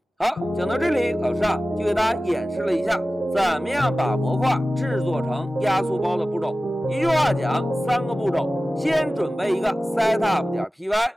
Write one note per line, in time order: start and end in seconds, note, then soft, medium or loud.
0.36 3.89 F3 medium
0.36 3.79 F4 medium
0.42 3.81 F2 medium
0.42 3.81 G#3 medium
0.42 0.59 F4 medium
0.42 3.81 G#4 medium
0.42 0.58 F5 medium
0.63 0.80 C#4 medium
0.63 0.80 C#5 medium
0.84 1.45 D#4 medium
0.84 1.45 D#5 medium
1.49 1.66 F4 medium
1.49 1.65 F5 medium
1.70 1.87 D#4 medium
1.70 1.87 D#5 medium
2.13 2.30 F4 medium
2.13 2.30 F5 medium
2.34 2.52 D#4 medium
2.34 2.51 D#5 medium
2.56 3.17 C#4 medium
2.56 3.16 C#5 medium
3.20 3.37 C4 medium
3.20 3.37 C5 medium
3.41 3.82 A#3 medium
3.41 3.82 A#4 medium
3.79 6.81 C3 medium
3.79 6.82 C4 medium
3.84 7.24 D#3 medium
3.84 4.02 C4 medium
3.84 7.24 D#4 medium
3.84 6.81 D#4 medium
3.84 4.01 C5 medium
4.06 4.23 G#3 medium
4.06 4.22 G#4 medium
4.27 4.88 A#3 medium
4.27 4.88 A#4 medium
4.92 5.09 C4 medium
4.92 5.08 C5 medium
5.13 5.30 A#3 medium
5.13 5.30 A#4 medium
5.56 5.73 C4 medium
5.56 5.72 C5 medium
5.77 5.94 A#3 medium
5.77 5.94 A#4 medium
5.99 6.60 G#3 medium
5.99 6.59 G#4 medium
6.63 6.80 G3 medium
6.63 6.80 G4 medium
6.82 7.32 C3 soft
6.82 7.27 C4 soft
6.82 7.25 C4 medium
6.82 7.28 D#4 soft
6.82 7.25 C5 medium
6.87 7.29 G4 soft
7.22 10.65 C#3 medium
7.22 10.65 G#3 medium
7.27 10.65 C#3 medium
7.27 10.65 D#3 medium
7.27 10.65 F3 medium
7.27 7.44 C#4 medium
7.27 10.65 D#4 medium
7.27 7.44 C#5 medium
7.33 10.65 F4 medium
7.49 7.66 A#3 medium
7.49 7.65 A#4 medium
7.70 8.31 C4 medium
7.70 8.31 C5 medium
8.35 8.52 C#4 medium
8.35 8.51 C#5 medium
8.56 8.73 C4 medium
8.56 8.73 C5 medium
8.99 9.16 C#4 medium
8.99 9.15 C#5 medium
9.20 9.37 C4 medium
9.20 9.37 C5 medium
9.42 10.02 A#3 medium
9.42 10.02 A#4 medium
10.06 10.23 G#3 medium
10.06 10.23 G#4 medium
10.27 10.65 F3 medium
10.27 10.65 F4 medium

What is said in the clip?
好，讲到这里，老师啊就给大家演示了一下怎么样把模块制作成压缩包的步骤。一句话讲，三个步骤：先准备一个 setup 点 py，